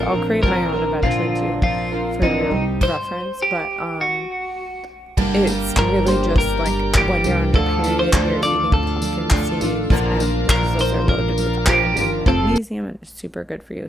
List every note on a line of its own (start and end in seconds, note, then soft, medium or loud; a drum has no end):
0.00 0.11 A1 medium
0.00 0.14 F3 medium
0.00 0.14 C4 medium
0.00 1.32 C4 medium
0.00 0.14 F4 medium
0.00 0.13 A4 medium
0.00 0.26 A#4 medium
0.13 0.99 A#1 medium
0.13 0.43 F3 soft
0.13 0.43 C4 soft
0.13 0.44 D4 soft
0.13 0.43 A#4 soft
0.43 0.73 A#2 medium
0.43 0.73 D3 medium
0.43 0.74 F3 medium
0.43 0.73 C4 medium
0.43 0.72 D4 medium
0.43 1.04 A#4 medium
0.43 0.71 A#4 medium
0.43 kick loud
0.72 1.02 F3 soft
0.72 1.03 C4 soft
0.72 1.03 D4 soft
0.72 1.02 A#4 soft
1.02 2.47 A#1 medium
1.02 1.62 A#2 medium
1.02 1.62 D3 medium
1.02 1.61 F3 medium
1.02 1.62 C4 medium
1.02 1.63 D4 medium
1.02 1.62 F4 medium
1.02 1.63 A#4 medium
1.02 kick medium
1.32 2.57 C4 medium
1.62 1.92 F3 medium
1.62 1.92 C4 medium
1.62 1.92 D4 medium
1.62 2.23 F4 medium
1.62 1.90 A#4 medium
1.62 kick loud
1.91 2.21 F3 soft
1.91 2.22 C4 soft
1.91 2.22 D4 soft
1.91 2.21 A#4 soft
2.21 2.51 A#2 medium
2.21 2.51 D3 medium
2.21 2.52 F3 medium
2.21 2.52 C4 medium
2.21 2.52 D4 medium
2.21 2.64 D#4 medium
2.21 2.51 A#4 medium
2.21 kick medium
2.51 2.78 C2 medium
2.51 2.87 G3 medium
2.51 2.82 C4 soft
2.51 2.82 D#4 soft
2.51 2.81 G4 soft
2.81 3.43 C5 medium
2.81 kick loud
2.81 crash medium
3.43 4.01 G4 medium
4.01 4.85 F#4 medium
5.17 5.73 G1 medium
5.17 5.47 G2 medium
5.17 5.47 D3 medium
5.17 5.47 G3 loud
5.17 5.47 A#3 loud
5.17 5.46 D4 loud
5.17 5.45 G4 loud
5.17 7.51 A#4 medium
5.17 7.53 D5 medium
5.17 7.51 G5 medium
5.17 kick loud
5.17 crash loud
5.46 5.75 G3 medium
5.46 5.76 A#3 medium
5.46 5.77 D4 medium
5.46 5.76 G4 medium
5.46 tambourine medium
5.76 7.20 G1 loud
5.76 6.06 G3 medium
5.76 6.06 A#3 medium
5.76 6.06 D4 medium
5.76 6.04 G4 medium
5.76 6.08 A#4 medium
5.76 kick loud
5.76 clap loud
6.05 6.93 G3 soft
6.05 6.94 A#3 soft
6.05 6.96 D4 medium
6.05 6.95 G4 medium
6.05 6.35 C5 medium
6.05 tambourine medium
6.36 8.72 D4 medium
6.36 6.98 A#4 medium
6.36 kick loud
6.65 7.24 G3 medium
6.65 tambourine medium
6.94 7.24 G3 medium
6.94 7.24 A#3 medium
6.94 7.24 D4 medium
6.94 7.22 G4 medium
6.94 7.38 G4 medium
6.94 kick loud
6.94 clap loud
7.24 7.51 C2 medium
7.24 7.53 G3 soft
7.24 7.54 A#3 soft
7.24 7.53 D4 medium
7.24 7.54 G4 medium
7.24 tambourine medium
7.53 8.09 D2 loud
7.53 7.83 D3 medium
7.53 7.84 F3 medium
7.53 7.84 D4 medium
7.53 7.84 F4 medium
7.53 9.88 A4 medium
7.53 7.82 A4 medium
7.53 7.99 A4 loud
7.53 9.88 D5 medium
7.53 12.58 F5 medium
7.53 kick loud
7.83 8.41 A3 medium
7.83 8.12 D4 soft
7.83 8.13 F4 soft
7.83 8.13 A4 soft
7.83 tambourine medium
7.99 8.43 C5 medium
8.12 8.68 D2 loud
8.12 8.42 F3 medium
8.12 8.43 D4 medium
8.12 8.42 F4 medium
8.12 8.40 A4 medium
8.12 kick loud
8.12 clap loud
8.42 9.30 A3 medium
8.42 9.31 D4 soft
8.42 9.32 F4 medium
8.42 9.31 A4 medium
8.42 8.73 D5 loud
8.42 tambourine medium
8.72 9.27 D2 loud
8.72 8.87 C4 medium
8.72 9.57 A4 medium
8.72 kick loud
8.87 9.96 D4 medium
9.02 9.60 F3 medium
9.02 tambourine medium
9.30 9.58 D2 medium
9.30 9.60 F3 medium
9.30 9.96 A3 medium
9.30 9.61 D4 medium
9.30 9.61 F4 medium
9.30 9.59 A4 medium
9.30 kick loud
9.30 clap loud
9.60 9.88 A1 medium
9.60 9.89 F3 medium
9.60 9.91 D4 medium
9.60 9.91 F4 medium
9.60 9.90 A4 medium
9.60 tambourine medium
9.90 10.45 A#1 loud
9.90 10.20 A#2 medium
9.90 10.20 D3 medium
9.90 10.20 F3 loud
9.90 10.20 A#3 medium
9.90 10.19 D4 loud
9.90 12.24 A#4 medium
9.90 10.18 A#4 loud
9.90 12.24 D5 medium
9.90 kick loud
10.19 10.47 F3 medium
10.19 10.48 A#3 medium
10.19 10.49 D4 medium
10.19 10.49 A#4 medium
10.19 tambourine medium
10.49 11.93 A#1 loud
10.49 10.78 F3 medium
10.49 10.79 A#3 medium
10.49 10.78 D4 medium
10.49 10.80 A#4 loud
10.49 10.77 A#4 medium
10.49 kick medium
10.49 clap loud
10.78 11.66 F3 soft
10.78 11.66 A#3 soft
10.78 11.67 D4 medium
10.78 11.67 A#4 medium
10.78 11.07 C5 loud
10.78 tambourine medium
11.08 12.32 D4 medium
11.08 11.69 A#4 loud
11.08 kick loud
11.38 11.96 F3 medium
11.38 tambourine medium
11.66 11.96 F3 medium
11.66 11.97 A#3 medium
11.66 11.96 D4 medium
11.66 12.09 G4 medium
11.66 11.95 A#4 medium
11.66 kick loud
11.66 clap loud
11.96 12.24 G1 medium
11.96 12.25 F3 soft
11.96 12.26 A#3 medium
11.96 12.26 D4 medium
11.96 12.26 A#4 medium
11.96 tambourine medium
12.26 12.58 F1 loud
12.26 12.56 F3 medium
12.26 12.58 A3 medium
12.26 12.56 C4 medium
12.26 12.56 F4 loud
12.26 12.58 A4 medium
12.26 12.54 A4 loud
12.26 12.58 A4 loud
12.26 12.58 C5 medium
12.26 12.58 C6 medium
12.26 kick loud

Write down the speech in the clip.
I'll create my own eventually too for your reference, but um, it's really just like when you're on your period, you're eating pumpkin seeds, and because those are loaded with iron and magnesium and it's super good for you.